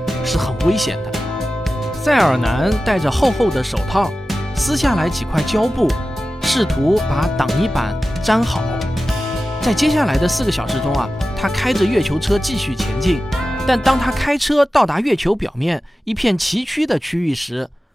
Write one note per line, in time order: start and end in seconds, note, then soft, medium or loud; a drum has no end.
0.07 0.31 E1 medium
0.07 0.34 E3 medium
0.07 0.34 G3 medium
0.07 0.34 C4 medium
0.07 0.34 E4 medium
0.07 0.32 C5 medium
0.07 snare loud
0.07 closed hi-hat medium
0.34 0.58 G1 medium
0.34 0.59 C4 soft
0.34 0.59 E4 soft
0.34 0.59 C5 medium
0.34 kick medium
0.34 closed hi-hat medium
0.59 0.84 A1 medium
0.59 0.86 A2 medium
0.59 0.87 E3 medium
0.59 0.87 A3 medium
0.59 0.86 C4 medium
0.59 0.85 E4 medium
0.59 0.84 C5 medium
0.59 kick loud
0.59 closed hi-hat medium
0.85 1.11 A1 medium
0.85 1.13 A3 soft
0.85 1.14 C4 soft
0.85 1.13 E4 soft
0.85 1.13 C5 medium
0.85 closed hi-hat soft
1.13 1.38 A1 medium
1.13 1.40 A2 medium
1.13 1.40 E3 medium
1.13 1.40 A3 medium
1.13 1.40 C4 medium
1.13 1.40 E4 medium
1.13 1.39 C5 medium
1.13 snare loud
1.13 closed hi-hat medium
1.40 1.64 A1 medium
1.40 1.64 A3 soft
1.40 1.65 C4 medium
1.40 1.66 E4 soft
1.40 1.67 C5 medium
1.40 closed hi-hat medium
1.65 1.90 A1 medium
1.65 1.92 A3 medium
1.65 1.93 C4 medium
1.65 1.92 E4 medium
1.65 1.91 C5 medium
1.65 kick loud
1.65 closed hi-hat medium
1.82 snare soft
1.92 2.16 A1 medium
1.92 2.18 A3 soft
1.92 2.19 C4 soft
1.92 2.19 E4 soft
1.92 2.19 C5 medium
1.92 closed hi-hat medium
2.19 2.43 A1 medium
2.19 2.46 A2 medium
2.19 2.46 E3 medium
2.19 2.46 A3 medium
2.19 2.46 C4 medium
2.19 2.44 E4 medium
2.19 2.44 C5 medium
2.19 snare loud
2.19 closed hi-hat medium
2.45 2.69 F1 medium
2.45 2.70 A3 soft
2.45 2.71 C4 soft
2.45 2.71 E4 medium
2.45 2.71 C5 medium
2.45 kick medium
2.45 closed hi-hat medium
2.71 2.96 G1 medium
2.71 2.98 G3 medium
2.71 2.98 D4 medium
2.71 2.97 G4 medium
2.71 2.96 A4 medium
2.71 kick loud
2.71 closed hi-hat medium
2.97 3.22 G1 medium
2.97 3.21 D4 soft
2.97 3.23 G4 medium
2.97 3.23 A4 medium
2.97 closed hi-hat medium
3.22 3.48 G1 medium
3.22 3.50 G3 medium
3.22 3.51 D4 medium
3.22 3.50 G4 medium
3.22 3.48 A4 loud
3.22 snare loud
3.22 closed hi-hat medium
3.49 3.75 G1 medium
3.49 3.77 D4 soft
3.49 3.77 G4 medium
3.49 3.77 A4 medium
3.49 snare soft
3.49 closed hi-hat medium
3.76 4.01 G1 medium
3.76 4.05 G3 medium
3.76 4.04 D4 medium
3.76 4.04 G4 medium
3.76 4.03 A4 medium
3.76 kick loud
3.76 closed hi-hat medium
4.04 4.28 G1 medium
4.04 4.31 D4 soft
4.04 4.30 G4 soft
4.04 4.31 A4 medium
4.04 closed hi-hat medium
4.29 4.55 G1 medium
4.29 4.57 G3 medium
4.29 4.56 D4 medium
4.29 4.55 G4 medium
4.29 4.54 A4 medium
4.29 snare loud
4.29 closed hi-hat medium
4.55 4.81 E1 medium
4.55 4.82 D4 soft
4.55 4.83 G4 soft
4.55 4.82 A4 medium
4.55 kick medium
4.55 closed hi-hat medium
4.81 5.08 F1 medium
4.81 5.10 F3 medium
4.81 5.10 A3 medium
4.81 5.10 C4 medium
4.81 5.10 F4 medium
4.81 5.10 A4 medium
4.81 kick loud
4.81 closed hi-hat medium
5.10 5.34 F1 medium
5.10 5.37 C4 soft
5.10 5.38 F4 soft
5.10 5.38 A4 medium
5.10 closed hi-hat medium
5.37 5.61 F1 medium
5.37 5.64 F3 medium
5.37 5.64 A3 medium
5.37 5.64 C4 medium
5.37 5.64 F4 medium
5.37 5.62 A4 loud
5.37 snare loud
5.37 closed hi-hat medium
5.63 5.87 F1 medium
5.63 5.88 C4 soft
5.63 5.89 F4 medium
5.63 5.89 A4 medium
5.63 closed hi-hat medium
5.89 6.14 F1 medium
5.89 6.17 A3 medium
5.89 6.16 C4 medium
5.89 6.17 F4 medium
5.89 6.16 A4 medium
5.89 kick loud
5.89 closed hi-hat medium
6.16 6.41 F1 medium
6.16 6.42 C4 soft
6.16 6.42 F4 soft
6.16 6.42 A4 medium
6.16 closed hi-hat medium
6.41 6.68 D#2 medium
6.41 6.69 F3 medium
6.41 6.70 A3 medium
6.41 6.70 C4 medium
6.41 6.69 F4 loud
6.41 6.68 A4 medium
6.41 snare loud
6.41 closed hi-hat medium
6.69 6.93 E1 medium
6.69 6.97 D4 soft
6.69 6.96 E4 soft
6.69 6.96 B4 medium
6.69 kick loud
6.69 closed hi-hat medium
6.96 7.21 E1 medium
6.96 7.23 E3 medium
6.96 7.24 G3 medium
6.96 7.23 D4 medium
6.96 7.23 E4 medium
6.96 7.21 B4 medium
6.96 closed hi-hat medium
7.22 7.47 E1 medium
7.22 7.49 D4 soft
7.22 7.49 E4 medium
7.22 7.50 B4 medium
7.22 kick medium
7.22 closed hi-hat medium
7.48 7.74 E1 medium
7.48 7.76 E3 medium
7.48 7.76 G3 medium
7.48 7.76 D4 medium
7.48 7.76 E4 medium
7.48 7.75 B4 medium
7.48 snare loud
7.48 closed hi-hat medium
7.75 8.00 E1 medium
7.75 8.03 D4 soft
7.75 8.04 E4 soft
7.75 8.03 B4 medium
7.75 closed hi-hat medium
8.02 8.26 E1 medium
8.02 8.30 G3 medium
8.02 8.30 D4 medium
8.02 8.29 E4 medium
8.02 8.28 B4 medium
8.02 kick loud
8.02 snare medium
8.16 high tom medium
8.29 8.52 E1 medium
8.29 8.54 D4 soft
8.29 8.54 E4 soft
8.29 8.55 B4 medium
8.43 snare medium
8.54 8.79 E1 medium
8.54 8.81 E3 medium
8.54 8.82 G3 medium
8.54 8.82 D4 medium
8.54 8.81 E4 medium
8.54 8.78 B4 medium
8.54 mid tom medium
8.80 9.06 E1 medium
8.80 9.08 D4 soft
8.80 9.07 E4 soft
8.80 9.07 B4 medium
8.80 floor tom medium
8.97 snare medium
9.07 9.32 A1 medium
9.07 9.34 A2 medium
9.07 9.35 E3 medium
9.07 9.35 A3 medium
9.07 9.35 C4 medium
9.07 9.35 E4 medium
9.07 9.35 A4 medium
9.07 kick loud
9.07 crash medium
9.33 9.58 A1 medium
9.33 9.60 A3 soft
9.33 9.61 C4 soft
9.33 9.61 E4 medium
9.33 9.61 A4 medium
9.33 closed hi-hat medium
9.61 9.85 A1 medium
9.61 9.88 A2 medium
9.61 9.88 E3 medium
9.61 9.88 A3 medium
9.61 9.87 C4 medium
9.61 9.87 E4 medium
9.61 9.86 A4 loud
9.61 snare loud
9.61 closed hi-hat medium
9.87 10.11 A1 medium
9.87 10.13 A3 soft
9.87 10.14 C4 soft
9.87 10.15 E4 medium
9.87 10.14 A4 medium
9.87 snare soft
9.87 closed hi-hat medium
10.14 10.38 A1 medium
10.14 10.41 A3 medium
10.14 10.42 C4 medium
10.14 10.42 E4 medium
10.14 10.41 A4 medium
10.14 kick loud
10.14 closed hi-hat medium
10.29 snare soft
10.39 10.64 A1 medium
10.39 10.68 E4 medium
10.39 10.68 A4 medium
10.39 closed hi-hat medium
10.44 10.68 A3 soft
10.44 10.67 C4 soft
10.66 10.90 A1 medium
10.66 10.94 A2 medium
10.66 10.95 E3 medium
10.66 10.95 A3 medium
10.66 10.95 C4 medium
10.66 10.94 E4 medium
10.66 10.92 A4 medium
10.66 snare medium
10.66 closed hi-hat medium
10.94 11.18 A1 medium
10.94 11.19 A3 soft
10.94 11.20 C4 soft
10.94 11.20 E4 medium
10.94 11.19 A4 medium
10.94 kick medium
10.94 closed hi-hat medium
11.19 11.44 G1 medium
11.19 11.46 G3 medium
11.19 11.47 D4 medium
11.19 11.47 G4 medium
11.19 11.46 A4 medium
11.19 kick loud
11.19 closed hi-hat medium
11.47 11.71 G1 medium
11.47 11.73 D4 soft
11.47 11.72 G4 medium
11.47 11.73 A4 medium
11.47 closed hi-hat medium
11.73 11.97 G1 medium
11.73 12.00 G3 medium
11.73 12.00 D4 medium
11.73 11.99 G4 medium
11.73 11.98 A4 medium
11.73 snare loud
11.73 closed hi-hat medium
11.99 12.24 G1 medium
11.99 12.26 D4 soft
11.99 12.26 G4 medium
11.99 12.26 A4 medium
11.99 closed hi-hat medium
12.26 12.50 G1 medium
12.26 12.53 G3 medium
12.26 12.53 D4 medium
12.26 12.52 G4 medium
12.26 12.51 A4 medium
12.26 kick loud
12.26 closed hi-hat medium
12.52 12.77 G1 medium
12.52 12.78 D4 soft
12.52 12.79 G4 soft
12.52 12.79 A4 medium
12.52 closed hi-hat medium
12.79 13.02 G1 medium
12.79 13.05 G3 medium
12.79 13.06 D4 medium
12.79 13.06 G4 medium
12.79 13.05 A4 medium
12.79 snare loud
12.79 closed hi-hat medium
13.06 13.29 G1 medium
13.06 13.32 D4 soft
13.06 13.33 G4 soft
13.06 13.32 A4 medium
13.06 kick medium
13.06 closed hi-hat medium
13.32 13.55 F1 medium
13.32 13.58 F3 medium
13.32 13.58 A3 medium
13.32 13.58 C4 medium
13.32 13.58 F4 medium
13.32 13.57 A4 medium
13.32 14.26 C5 medium
13.32 kick loud
13.32 closed hi-hat medium
13.58 13.82 F1 medium
13.58 13.83 C4 soft
13.58 13.83 F4 soft
13.58 13.84 A4 medium
13.58 closed hi-hat medium
13.83 14.09 F1 medium
13.83 14.11 F3 medium
13.83 14.11 A3 medium
13.83 14.10 C4 medium
13.83 14.10 F4 medium
13.83 14.08 A4 medium
13.83 snare loud
13.83 closed hi-hat medium
14.10 14.26 F1 medium
14.10 14.26 C4 soft
14.10 14.26 F4 soft
14.10 14.26 A4 medium
14.10 closed hi-hat medium